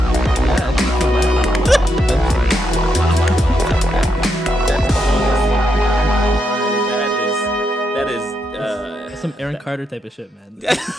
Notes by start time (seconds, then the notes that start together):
Already playing: B1 F#3 B3 D#4 F#4 D#5 B5
0.14 B1, closed hi-hat
0.25 B3 F#4 D#5, kick
0.36 closed hi-hat
0.57 B1, finger snap, kick, closed hi-hat
0.79 B1, snare, clap, closed hi-hat
1.01 B1 B3 F#4 D#5, finger snap, closed hi-hat
1.22 closed hi-hat
1.44 F#1, finger snap, closed hi-hat
1.55 finger snap
1.65 E1 E3 E4 F#4 B4, kick, closed hi-hat
1.87 closed hi-hat
1.98 B3 F#4 E5, kick
2.09 B1, closed hi-hat
2.30 kick, closed hi-hat
2.52 E1 E5, snare, clap, closed hi-hat
2.73 closed hi-hat
2.95 E2, closed hi-hat
3.17 closed hi-hat
3.28 finger snap
3.38 kick, closed hi-hat
3.60 E1, closed hi-hat
3.71 B3 F#4 E5, kick
3.81 closed hi-hat
4.03 E1, finger snap, kick, closed hi-hat
4.25 snare, clap, closed hi-hat
4.46 E1 B3 F#4 E5, finger snap, closed hi-hat
4.68 F#1, closed hi-hat
4.79 kick
4.89 G#1 G#3 B3 G#4 B4 D#5, kick, crash
4.96 D#5
5.24 B5